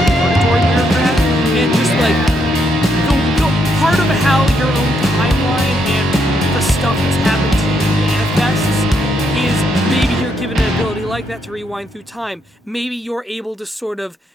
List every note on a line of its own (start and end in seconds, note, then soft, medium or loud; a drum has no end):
0.00 0.86 F5 loud
0.07 0.27 F1 medium
0.07 0.33 F2 medium
0.07 0.33 C3 loud
0.07 0.34 F3 loud
0.07 kick loud
0.07 snare medium
0.34 0.55 F1 loud
0.34 0.59 F2 medium
0.34 0.60 C3 medium
0.34 0.60 F3 loud
0.34 mid tom medium
0.60 1.01 D#2 medium
0.60 0.88 F2 medium
0.60 0.89 C3 medium
0.60 0.89 F3 medium
0.60 mid tom loud
0.77 snare medium
0.89 1.15 F2 medium
0.89 1.16 C3 medium
0.89 1.16 F3 loud
0.89 snare loud
1.05 snare loud
1.17 1.39 D#2 medium
1.17 1.43 D#3 loud
1.17 1.44 A#3 medium
1.17 1.45 D#4 loud
1.17 kick loud
1.17 closed hi-hat medium
1.44 1.65 D#2 medium
1.44 1.70 D#3 medium
1.44 1.71 A#3 medium
1.44 1.72 D#4 medium
1.44 closed hi-hat medium
1.72 1.93 A#2 medium
1.72 1.98 D#3 medium
1.72 1.98 A#3 medium
1.72 1.98 D#4 medium
1.72 snare loud
1.72 closed hi-hat medium
1.99 2.21 D#2 medium
1.99 2.25 D#3 loud
1.99 2.25 A#3 medium
1.99 2.25 D#4 loud
1.99 closed hi-hat medium
2.26 2.49 D#2 medium
2.26 2.53 D#3 medium
2.26 2.53 A#3 medium
2.26 2.53 D#4 medium
2.26 kick loud
2.26 closed hi-hat medium
2.52 2.75 D#2 medium
2.52 2.80 D#3 medium
2.52 2.80 A#3 medium
2.52 2.81 D#4 medium
2.52 closed hi-hat medium
2.81 3.03 A#1 medium
2.81 3.07 D#3 medium
2.81 3.08 A#3 medium
2.81 3.09 D#4 medium
2.81 snare loud
2.81 closed hi-hat medium
3.09 3.31 D#2 medium
3.09 3.35 D#3 medium
3.09 3.35 A#3 medium
3.09 3.36 D#4 medium
3.09 kick medium
3.09 closed hi-hat medium
3.36 3.80 G#1 medium
3.36 3.62 G#2 medium
3.36 3.64 D#3 loud
3.36 3.65 G#3 loud
3.36 kick medium
3.36 closed hi-hat medium
3.64 3.90 G#2 medium
3.64 3.91 D#3 medium
3.64 3.92 G#3 medium
3.64 closed hi-hat medium
3.91 4.13 G#1 medium
3.91 4.19 G#2 medium
3.91 4.19 D#3 medium
3.91 4.19 G#3 medium
3.91 snare medium
3.91 closed hi-hat medium
4.20 4.42 G#1 medium
4.20 4.48 G#2 medium
4.20 4.48 D#3 loud
4.20 4.48 G#3 loud
4.20 closed hi-hat medium
4.48 4.91 C#2 medium
4.48 4.73 G#2 medium
4.48 4.74 D#3 medium
4.48 4.74 G#3 medium
4.48 kick loud
4.48 closed hi-hat medium
4.74 5.01 G#2 medium
4.74 5.02 D#3 medium
4.74 5.02 G#3 medium
4.74 closed hi-hat medium
5.02 5.24 G#1 medium
5.02 5.28 G#2 medium
5.02 5.29 D#3 medium
5.02 5.29 G#3 medium
5.02 snare loud
5.02 closed hi-hat medium
5.30 5.52 F#1 medium
5.30 5.56 F#2 medium
5.30 5.57 C#3 medium
5.30 5.57 F#3 medium
5.30 kick medium
5.30 closed hi-hat medium
5.57 5.80 F#1 medium
5.57 5.84 F#2 medium
5.57 5.85 C#3 medium
5.57 5.85 F#3 loud
5.57 closed hi-hat medium
5.85 6.08 F#1 medium
5.85 6.12 F#2 medium
5.85 6.12 C#3 medium
5.85 6.12 F#3 medium
5.85 closed hi-hat medium
6.13 6.35 C#2 medium
6.13 6.39 F#2 medium
6.13 6.40 C#3 medium
6.13 6.41 F#3 medium
6.13 snare loud
6.13 closed hi-hat medium
6.41 6.63 F#1 medium
6.41 6.67 F#2 loud
6.41 6.67 C#3 medium
6.41 6.68 F#3 loud
6.41 closed hi-hat medium
6.68 6.91 F#1 medium
6.68 6.95 F#2 medium
6.68 6.96 C#3 medium
6.68 6.96 F#3 medium
6.68 kick loud
6.68 closed hi-hat medium
6.96 7.19 F#1 medium
6.96 7.22 F#2 medium
6.96 7.23 C#3 medium
6.96 7.23 F#3 medium
6.96 closed hi-hat soft
7.23 7.46 C#2 medium
7.23 7.50 F#2 medium
7.23 7.50 C#3 medium
7.23 7.50 F#3 medium
7.23 snare loud
7.23 closed hi-hat medium
7.50 7.74 G#1 medium
7.50 7.78 G#2 medium
7.50 7.78 D#3 medium
7.50 7.79 G#3 loud
7.50 kick medium
7.50 closed hi-hat medium
7.79 8.23 G#1 medium
7.79 8.06 G#2 medium
7.79 8.07 D#3 medium
7.79 8.07 G#3 loud
7.79 closed hi-hat medium
8.07 8.33 G#2 medium
8.07 8.34 D#3 medium
8.07 8.34 G#3 medium
8.07 closed hi-hat medium
8.34 8.56 G#1 medium
8.34 8.61 G#2 medium
8.34 8.62 D#3 medium
8.34 8.62 G#3 medium
8.34 snare medium
8.34 closed hi-hat medium
8.62 8.84 G#1 medium
8.62 8.89 G#2 loud
8.62 8.89 D#3 medium
8.62 8.91 G#3 loud
8.62 closed hi-hat medium
8.90 9.34 C#2 medium
8.90 9.16 G#2 medium
8.90 9.17 D#3 medium
8.90 9.18 G#3 medium
8.90 kick loud
8.90 closed hi-hat medium
9.18 9.44 G#2 medium
9.18 9.45 D#3 medium
9.18 9.46 G#3 medium
9.18 closed hi-hat medium
9.45 9.68 G#1 medium
9.45 9.72 G#2 medium
9.45 9.72 D#3 medium
9.45 9.73 G#3 medium
9.45 snare soft
9.73 9.96 F#2 medium
9.73 9.99 G#2 medium
9.73 10.00 D#3 medium
9.73 10.00 G#3 medium
9.73 snare medium
9.89 snare medium
10.01 10.18 F1 medium
10.01 10.18 F2 medium
10.01 10.19 C3 medium
10.01 10.19 F3 medium
10.01 kick medium
10.01 snare medium
10.57 10.83 F1 medium
10.57 10.79 F2 medium
10.57 10.80 C3 medium
10.57 10.80 F3 medium
10.57 kick medium
10.57 crash medium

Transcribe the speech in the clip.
in the purgatory bureaucrat and just like the the part of how your own timeline and the stuff that's happened to you manifests is maybe you're given an ability like that to rewind through time. Maybe you're able to sort of